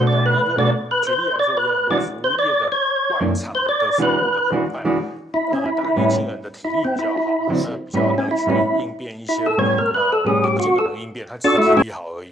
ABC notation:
X:1
M:4/4
L:1/8
Q:"Swing" 1/4=182
K:Amix
V:1 name="Tonewheel organ"
d B2 d z B =c2 | d B2 d z =c d2 | c3 z2 =c d2 | B3 z4 z |
E C E E2 z3 | E =C E E2 z3 | E C E E2 z3 | E A c _B =B A ^G =G |
F A z3 [DFAd] [A,EFA] [CGAc] |]
V:2 name="Hollow-body jazz guitar"
[B,,A,DF]2 z [B,,A,DF] z4 | z3 [E,^G,DF] z4 | z3 [F,,E,^A,D] z4 | [E,^G,DF] z2 [E,G,DF] z [E,G,DF] z2 |
z4 [A,,G,B,C] z3 | z4 z [D,F,=CE] z2 | [A,,G,B,C] z2 [A,,G,B,C] z4 | z2 [A,,G,B,C] z3 [A,,G,B,C]2 |
z6 z [A,,G,B,C] |]